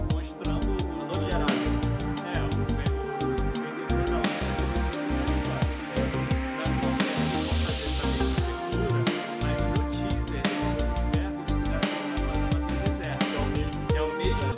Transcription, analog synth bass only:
0.45 G1
0.62 G1
1.14 G1
1.31 G1
1.65 A#1
1.83 A#1
2.00 A#1
2.34 G1
2.51 G1
2.69 G1
3.21 C2
3.38 G1
3.89 C2
4.07 A#1
4.41 C2
4.58 C2
4.76 C2
5.10 C2
5.27 C2
5.45 C2
5.96 C2
6.14 C2
6.65 C2
6.82 C2
7.17 D#2
7.34 D#2
7.52 D#2
7.86 C2
8.03 C2
8.20 C2
8.72 A#1
8.90 A#2
9.41 A#1
9.59 G#1
9.93 A#1
10.10 A#1
10.28 A#1
10.62 A#1
10.79 A#1
10.96 A#1
11.48 G1
11.66 G1
12.17 G1
12.34 G1
12.69 C2
12.86 C2
13.03 C2
13.38 G1
13.55 G1
13.72 G1
14.24 G1
14.41 G2

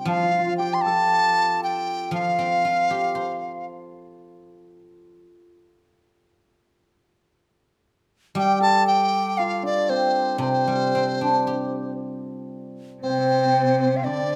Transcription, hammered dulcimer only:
Already playing: C4 D4 G4
0.08 F4
0.17 F4
0.23 F4
0.31 F4
0.39 F4
0.47 F4
0.59 G4
0.86 A4
2.15 F4
8.37 G4
8.60 A4
9.39 F4
9.63 D4
9.89 C4
10.41 C4
13.03 C4
13.10 C4
13.18 C4
13.25 C4
13.31 C4
13.38 C4
13.45 C4
13.53 C4
13.62 C4
13.72 C4
13.78 C4
13.86 C4
13.94 C4
14.06 D4

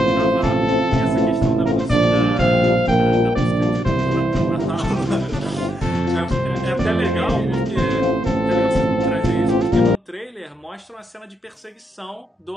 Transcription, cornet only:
Already playing: C5
0.43 A4
1.65 A#4
1.79 C5
1.90 D5
2.39 F5
2.88 G5
3.35 D5
3.84 C5
4.58 A#4
4.70 G4
4.83 A4
4.95 G4
5.07 F4
5.20 E4
5.32 D4
5.44 E4
5.56 F4
5.69 G4
5.81 A4
6.31 C5
6.79 D5
7.03 C5
7.52 A#4
7.76 C5
8.25 A4
9.49 G4
9.62 A4
9.72 A#4

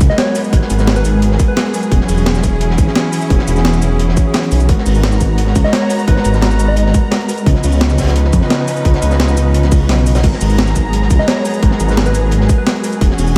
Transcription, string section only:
Already playing: F#3 B3 G#4
1.92 C#4 E4
4.69 G#3 B3 F#4 A#5
7.46 F3 C#4 D#4 B4
10.24 F#3 B3 G#4 A#5
13.01 E3 C#4 F#4

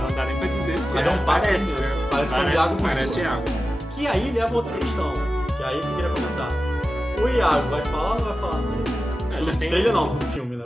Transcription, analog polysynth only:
0.43 C#3 G#3 B3 C#4 E4 G#4
0.94 C#3 G#3 B3 C#4 E4 B4
1.44 A2 A3 B3 C#4 E4 A4
1.95 A2 A3 B3 C#4 E4 A4
2.45 A2 A3 B3 C#4 E4 A4
3.13 A2 A3 B3 C#4 E4 A4
3.63 A2 A3 B3 C#4 E4 B4
4.14 F#3 A3 D4 F#4 A4
4.64 F#3 A3 D4 F#4 A4
5.15 F#3 A3 D4 F#4 A4
5.82 F#3 A3 D4 F#4 A4
6.33 F#3 A3 D4 F#4 B4
6.83 B2 A3 B3 D4 F#4 A4
7.34 B2 A3 B3 D4 F#4 A4
7.85 B2 A3 B3 D4 F#4 A4
8.69 B2 A3 B3 D4 F#4 A4
8.86 B2 A3 B3 D4 F#4 A4
9.19 A3 B3 D4 F#4 A4

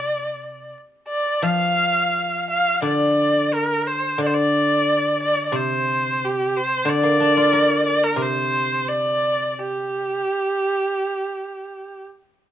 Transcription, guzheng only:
Already playing: C3
1.42 F3
2.82 D3
4.18 D3
5.52 C3
6.85 D3
7.03 A#3
7.20 D4
7.37 F4
7.53 A#4
8.16 C3

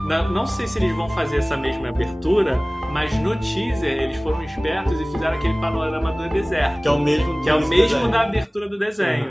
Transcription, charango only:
0.06 B4 D5 B5
0.20 G4 B4 D5 G5 B5
0.51 B4 D5 G5 B5
0.65 B4 D5 B5
0.79 E4 A4 C5 E5 A5
1.08 E4 A4 E5 A5
1.22 E4 A4 A5
1.37 E4 A4 C5 E5 A5
1.66 E4 A4 E5 A5
1.80 E4 A4 A5
1.95 A4 C5 F5
2.24 A4 C5 F5
2.39 C5 F5
2.54 A4 C5 F5
2.82 A4 C5 F5
2.96 C5 F5
3.11 E4 A4 C5 E5 A5
3.40 E4 A4 E5 A5
3.55 E4 A4 A5
3.69 E4 A4 C5 E5 A5
3.98 E4 A4 E5 A5
4.13 E4 A4 A5
4.27 G4 B4 D5 G5 B5
4.56 B4 D5 G5 B5
4.71 B4 D5 B5
4.85 G4 B4 D5 G5 B5
5.14 B4 D5 G5 B5
5.28 B4 D5 B5
5.44 E4 A4 C5 E5 A5
5.72 E4 A4 E5 A5
5.87 E4 A4 A5
6.01 E4 A4 C5 E5 A5
6.29 E4 A4 E5 A5
6.44 E4 A4 A5
6.58 A4 C5 F5
6.89 A4 C5 F5
7.03 C5 F5
7.17 A4 C5 F5
7.46 A4 C5 F5
7.62 C5 F5
7.76 E4 G#4 B4 E5 G#5
8.05 E4 B4 E5 G#5
8.20 E4 B4 G#5
8.34 E4 G#4 B4 E5 G#5

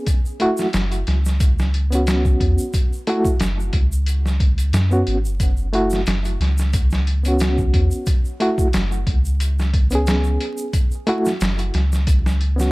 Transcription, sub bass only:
0.74 F#1
1.07 C#2
2.41 E2
3.40 F#1
3.74 C#2
4.73 F#2
5.07 G#1
5.25 F#1
6.07 F#1
6.40 C#2
7.74 E2
8.74 F#1
9.08 C#2
11.41 F#1
11.74 C#2

